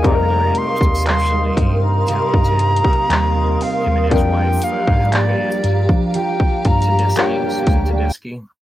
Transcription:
Already playing: steel-string acoustic guitar F3 A#3 D#4, ambient pad A#4 F5
0.02 tine electric piano F2, steel-string acoustic guitar C3 G4, grand piano G3 A#3 C4, flute A#5, ambient pad C6 D#6, kick, closed hi-hat
0.07 grand piano D#4 G#4
0.15 grand piano A#4
0.30 steel-string acoustic guitar D#4
0.55 steel-string acoustic guitar C4, flute C6, closed hi-hat
0.81 tine electric piano D#2, steel-string acoustic guitar G4, kick
1.06 steel-string acoustic guitar G3, flute C6, clap, closed hi-hat
1.32 steel-string acoustic guitar D#4
1.57 tine electric piano G2, steel-string acoustic guitar C4, kick, closed hi-hat
1.83 steel-string acoustic guitar D#4, flute A#5
2.08 tine electric piano G2, steel-string acoustic guitar C3 G4, closed hi-hat
2.34 tine electric piano G2, steel-string acoustic guitar D#4, kick
2.59 steel-string acoustic guitar C4, closed hi-hat
2.76 closed hi-hat
2.84 steel-string acoustic guitar G4, kick
2.93 closed hi-hat
3.10 tine electric piano D#2, steel-string acoustic guitar G3, clap, closed hi-hat
3.35 steel-string acoustic guitar D#4
3.61 steel-string acoustic guitar C4, flute F5, open hi-hat
3.86 tine electric piano D#2, steel-string acoustic guitar D#4
4.09 tine electric piano F2, steel-string acoustic guitar F3 G4, grand piano G3 A#3 D4, ambient pad G4 F5 A#5, kick, closed hi-hat
4.13 grand piano F4 A#4, flute G5
4.37 steel-string acoustic guitar D4
4.62 steel-string acoustic guitar A#3, flute F5, closed hi-hat
4.87 tine electric piano G#2, steel-string acoustic guitar G4, kick
5.13 steel-string acoustic guitar A#3, flute D5, clap, closed hi-hat
5.38 steel-string acoustic guitar D4
5.64 tine electric piano G2, steel-string acoustic guitar A#3, closed hi-hat
5.89 tine electric piano F3, steel-string acoustic guitar D4, kick
6.14 steel-string acoustic guitar F3 G4, flute G5, closed hi-hat
6.40 steel-string acoustic guitar D4, kick
6.65 tine electric piano G2, steel-string acoustic guitar A#3, flute A#5, kick, closed hi-hat
6.82 closed hi-hat
6.91 steel-string acoustic guitar G4
6.99 closed hi-hat
7.16 grand piano G3 A#3 D4 F4 C#5, steel-string acoustic guitar A#3, flute G5, clap, closed hi-hat
7.42 steel-string acoustic guitar D4
7.67 tine electric piano D2, steel-string acoustic guitar A#3, kick, closed hi-hat
7.93 steel-string acoustic guitar D4, flute G5

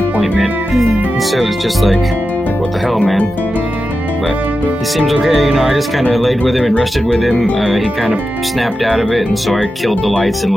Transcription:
Already playing: upright bass G1, french horn F3, cello D4
0.15 nylon-string guitar F4
0.32 upright bass D2, nylon-string guitar E4, cello E4
0.51 nylon-string guitar F4
0.68 upright bass G1, nylon-string guitar D4, cello F4
0.86 nylon-string guitar D4
1.03 upright bass D2, nylon-string guitar C4, cello G4
1.22 nylon-string guitar D4
1.39 upright bass G1, cello F4, nylon-string guitar A4
1.58 nylon-string guitar E4
1.75 upright bass G1, cello D4, nylon-string guitar F4
1.93 cello C4, nylon-string guitar F4
2.11 upright bass D2, nylon-string guitar E4
2.29 nylon-string guitar F4
2.46 upright bass G1, nylon-string guitar D4
2.65 nylon-string guitar D4
2.82 upright bass D2, nylon-string guitar C4
3.01 nylon-string guitar D4
3.18 upright bass G1, nylon-string guitar A4
3.36 cello A3, nylon-string guitar E4
3.53 upright bass A1, french horn D3, cello A#3, kalimba E4, nylon-string guitar E4
3.73 nylon-string guitar E4
3.89 upright bass E2, cello C4, nylon-string guitar D4
4.08 nylon-string guitar E4
4.25 upright bass A1, cello D4, nylon-string guitar D4
4.44 nylon-string guitar D4
4.61 upright bass E2, nylon-string guitar C4, cello D4, kalimba A4
4.80 nylon-string guitar D4
4.97 upright bass A1, nylon-string guitar A4
5.16 nylon-string guitar E4
5.34 upright bass A1, nylon-string guitar E4
5.52 nylon-string guitar E4
5.69 upright bass E2, nylon-string guitar D4
5.88 nylon-string guitar E4
6.05 upright bass A1, nylon-string guitar D4
6.23 nylon-string guitar D4
6.40 upright bass E2, nylon-string guitar C4
6.58 upright bass G2, nylon-string guitar D4
6.76 upright bass E2, nylon-string guitar A4
6.94 upright bass D2, nylon-string guitar E4
7.11 upright bass D2, french horn C3, cello G3, kalimba F4, nylon-string guitar A4
7.26 kalimba A4
7.31 nylon-string guitar F4
7.47 upright bass A1, cello A3, nylon-string guitar G4
7.64 cello C4, nylon-string guitar F4
7.82 upright bass D2, cello D4, nylon-string guitar A4
8.01 nylon-string guitar F4
8.18 upright bass A1, cello C4, nylon-string guitar A4
8.36 nylon-string guitar F4
8.54 upright bass D2, nylon-string guitar G4
8.72 nylon-string guitar A4
8.90 upright bass D2, cello C4, nylon-string guitar A4
9.08 cello F3, nylon-string guitar F4
9.26 upright bass A1, nylon-string guitar G4
9.44 nylon-string guitar F4
9.61 upright bass D2, nylon-string guitar A4
9.79 nylon-string guitar F4
9.97 upright bass A1, kalimba G4, nylon-string guitar A4
10.13 nylon-string guitar F4, kalimba C5
10.33 upright bass D2, nylon-string guitar G4

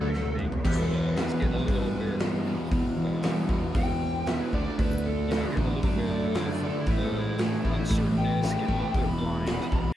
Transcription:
Already playing: picked electric bass D2, lead electric guitar A4
0.14 snare
0.26 high tom
0.39 mid tom
0.52 floor tom
0.64 picked electric bass E2, overdriven electric guitar E2 B2 E3, lead electric guitar G4, kick, crash
0.78 lead electric guitar A4
0.93 lead electric guitar B4
1.17 overdriven electric guitar E2 B2 E3, lead electric guitar B4, snare, open hi-hat
1.42 picked electric bass B1, overdriven electric guitar E2 B2 E3, kick
1.57 snare
1.68 overdriven electric guitar E2 B2 E3, picked electric bass G2, kick, open hi-hat
2.20 overdriven electric guitar E2 B2 E3, snare, open hi-hat
2.46 overdriven electric guitar E2 B2 E3
2.71 overdriven electric guitar E2 B2 E3, picked electric bass E2, kick, open hi-hat
2.97 picked electric bass E3
3.23 overdriven electric guitar E2 B2 E3, snare, open hi-hat
3.49 overdriven electric guitar E2 B2 E3, picked electric bass E2, kick
3.74 picked electric bass E2, overdriven electric guitar E2 B2 E3, lead electric guitar G5, kick, open hi-hat
4.26 overdriven electric guitar E2 B2 E3, lead electric guitar E5, snare, open hi-hat
4.41 lead electric guitar B4
4.53 picked electric bass D2, overdriven electric guitar D3 A3 D4, lead electric guitar D5, kick
4.78 picked electric bass D2, overdriven electric guitar D3 A3 D4, lead electric guitar B4, kick, open hi-hat
5.06 lead electric guitar A4
5.31 overdriven electric guitar D3 A3 D4, snare, open hi-hat
5.57 picked electric bass A1, overdriven electric guitar D3 A3 D4, kick
5.83 picked electric bass F#2, overdriven electric guitar D3 A3 D4, kick, open hi-hat
6.11 lead electric guitar D5
6.24 lead electric guitar A4
6.35 overdriven electric guitar D3 A3 D4, lead electric guitar E4, snare, open hi-hat
6.52 lead electric guitar D5
6.61 overdriven electric guitar D3 A3 D4, lead electric guitar A4
6.78 lead electric guitar E4
6.86 picked electric bass A1, overdriven electric guitar A2 E3 A3, kick, open hi-hat
6.90 lead electric guitar E5
7.03 lead electric guitar A4
7.12 picked electric bass A2
7.17 lead electric guitar E4
7.38 overdriven electric guitar A2 E3 A3, lead electric guitar E4, snare, open hi-hat
7.65 picked electric bass A1, overdriven electric guitar A2 E3 A3, kick
7.90 picked electric bass A1, overdriven electric guitar A2 E3 A3, kick, open hi-hat
8.18 lead electric guitar G5
8.43 overdriven electric guitar A2 E3 A3, snare, open hi-hat
8.68 picked electric bass A1, overdriven electric guitar A2 E3 A3, kick
8.94 picked electric bass E1, overdriven electric guitar E2 B2 E3, lead electric guitar G5, kick, open hi-hat
9.07 lead electric guitar B5
9.46 overdriven electric guitar E2 B2 E3, snare, open hi-hat
9.72 picked electric bass B1, overdriven electric guitar E2 B2 E3, lead electric guitar B5, kick

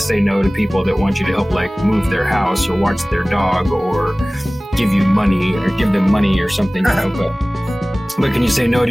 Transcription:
Already playing: tenor saxophone A3
0.04 fingered electric bass F#1, clean electric guitar B4
0.31 clean electric guitar A4
0.44 fingered electric bass E1, steel-string acoustic guitar C#4, clean electric guitar B4, kick, snare
0.57 snare
0.70 steel-string acoustic guitar B3, clean electric guitar C#5, snare
0.85 clean electric guitar B4
0.96 fingered electric bass E1, steel-string acoustic guitar D#4, kick, snare
1.11 clean electric guitar G#4, snare
1.23 tenor saxophone C#4, steel-string acoustic guitar C#4, clean electric guitar B4
1.38 fingered electric bass E1, tenor saxophone A3, snare
1.50 tenor saxophone G#3, steel-string acoustic guitar B3, clean electric guitar G#4, kick, snare
1.66 tenor saxophone D#4, clean electric guitar G#4
1.77 fingered electric bass G#1, steel-string acoustic guitar E4, snare
1.91 tenor saxophone E4, clean electric guitar B4, snare
2.04 steel-string acoustic guitar B3, clean electric guitar C#5, kick
2.17 fingered electric bass C#2, tenor saxophone F#4, clean electric guitar B4
2.31 steel-string acoustic guitar B3, snare
2.45 tenor saxophone E4, clean electric guitar G#4
2.57 fingered electric bass E1, steel-string acoustic guitar C#4, clean electric guitar B4, kick, snare
2.85 steel-string acoustic guitar B3, clean electric guitar C#5, snare
2.98 tenor saxophone C#4, clean electric guitar B4
3.11 fingered electric bass E1, steel-string acoustic guitar G#4, kick
3.25 tenor saxophone B3, clean electric guitar G#4, snare
3.39 steel-string acoustic guitar C#4, clean electric guitar B4
3.51 fingered electric bass E1, tenor saxophone D#4, snare
3.64 steel-string acoustic guitar B3, tenor saxophone C#4, clean electric guitar G#4, kick, snare
3.79 clean electric guitar G#4
3.92 fingered electric bass G#1, steel-string acoustic guitar E4, snare
4.06 clean electric guitar B4, snare
4.19 steel-string acoustic guitar B3, clean electric guitar C#5, kick
4.33 fingered electric bass C#2, clean electric guitar B4, snare
4.45 steel-string acoustic guitar B3, snare
4.60 clean electric guitar G#4
4.73 fingered electric bass A1, steel-string acoustic guitar C#4, tenor saxophone C#4, clean electric guitar B4, kick, snare
4.99 steel-string acoustic guitar B3, tenor saxophone C#4, clean electric guitar C#5, snare
5.14 clean electric guitar B4
5.26 fingered electric bass A1, steel-string acoustic guitar C#4, kick
5.40 clean electric guitar A4, snare
5.53 steel-string acoustic guitar B3, tenor saxophone E4, clean electric guitar C#5
5.67 fingered electric bass A1, snare
5.80 steel-string acoustic guitar A3, tenor saxophone D#4, clean electric guitar A4, kick, snare
5.94 clean electric guitar A4
6.07 fingered electric bass C#2, tenor saxophone C#4, steel-string acoustic guitar E4, snare
6.21 clean electric guitar B4
6.33 steel-string acoustic guitar C#4, clean electric guitar C#5, kick
6.47 fingered electric bass F#1, clean electric guitar B4
6.61 steel-string acoustic guitar C#4, snare
6.74 clean electric guitar A4
6.87 fingered electric bass A1, tenor saxophone E4, clean electric guitar B4, muted steel-string acoustic guitar stroke, kick
7.02 snare
7.14 steel-string acoustic guitar B3, tenor saxophone C#4, clean electric guitar C#5, snare
7.28 muted clean electric guitar stroke
7.40 fingered electric bass A1, steel-string acoustic guitar C#4, kick, snare
7.55 clean electric guitar A4, snare
7.67 steel-string acoustic guitar B3, tenor saxophone B3, clean electric guitar C#5
7.81 fingered electric bass A1, snare
7.94 steel-string acoustic guitar A3, tenor saxophone C#4, clean electric guitar A4, kick, snare
8.08 clean electric guitar A4
8.21 fingered electric bass C#2, tenor saxophone E4, steel-string acoustic guitar E4, snare
8.35 clean electric guitar B4, snare
8.47 steel-string acoustic guitar C#4, clean electric guitar C#5, kick
8.62 fingered electric bass F#1, clean electric guitar B4
8.74 steel-string acoustic guitar C#4, snare

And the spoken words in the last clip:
say no to people that want you to help like move their house or watch their dog or give you money or give them money or something. You know, but but can you say no to